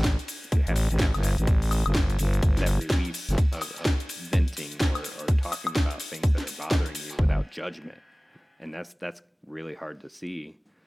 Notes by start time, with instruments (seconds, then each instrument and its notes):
Already playing: fm bass A1
0.04 kick, snare, closed hi-hat, ride, cabasa
0.19 closed hi-hat, cabasa
0.28 open hi-hat, ride, cabasa
0.44 cabasa
0.52 kick, closed hi-hat, ride, cabasa
0.67 fm bass A1, closed hi-hat, cabasa
0.75 open hi-hat, ride, cabasa
0.91 fm bass A1, closed hi-hat, cabasa
0.99 kick, snare, closed hi-hat, ride, cabasa
1.14 fm bass G1, snare, closed hi-hat, cabasa, high woodblock
1.23 open hi-hat, ride, cabasa
1.38 fm bass A1, closed hi-hat, cabasa
1.47 kick, closed hi-hat, ride, cabasa
1.62 open hi-hat, cabasa
1.71 open hi-hat, ride, cabasa, high woodblock
1.86 fm bass G1, closed hi-hat, cabasa, high woodblock
1.95 kick, snare, closed hi-hat, ride, cabasa
2.10 closed hi-hat, cabasa
2.19 fm bass G1, open hi-hat, ride, cabasa
2.33 closed hi-hat, cabasa
2.43 fm bass G1, kick, closed hi-hat, ride, cabasa
2.57 snare, closed hi-hat, ride, cabasa
2.66 open hi-hat, ride, cabasa
2.81 closed hi-hat, cabasa
2.90 kick, snare, closed hi-hat, ride, cabasa
3.05 closed hi-hat, cabasa
3.14 open hi-hat, ride, cabasa
3.29 fm bass G1, snare, closed hi-hat, cabasa
3.38 kick, closed hi-hat, ride, cabasa
3.52 snare, closed hi-hat, cabasa
3.61 open hi-hat, ride, cabasa, high woodblock
3.76 snare, closed hi-hat, cabasa
3.85 kick, snare, closed hi-hat, ride, cabasa
4.00 closed hi-hat, cabasa
4.09 open hi-hat, ride, cabasa
4.25 cabasa
4.33 kick, closed hi-hat, ride, cabasa
4.48 closed hi-hat, cabasa
4.56 open hi-hat, ride, cabasa
4.72 closed hi-hat, cabasa
4.80 kick, snare, closed hi-hat, ride, cabasa
4.95 snare, closed hi-hat, cabasa, high woodblock
5.04 open hi-hat, ride, cabasa
5.19 closed hi-hat, cabasa
5.28 kick, closed hi-hat, ride, cabasa
5.43 open hi-hat, cabasa
5.52 open hi-hat, ride, cabasa, high woodblock
5.67 closed hi-hat, cabasa, high woodblock
5.75 kick, snare, closed hi-hat, ride, cabasa
5.91 closed hi-hat, cabasa
6.00 open hi-hat, ride, cabasa
6.14 closed hi-hat, cabasa
6.23 kick, closed hi-hat, ride, cabasa
6.38 snare, closed hi-hat, ride, cabasa
6.47 open hi-hat, ride, cabasa
6.62 closed hi-hat, cabasa
6.71 kick, snare, closed hi-hat, ride, cabasa
6.86 closed hi-hat, cabasa
6.95 open hi-hat, ride, cabasa
7.10 snare, closed hi-hat, cabasa
7.19 fm bass G1, kick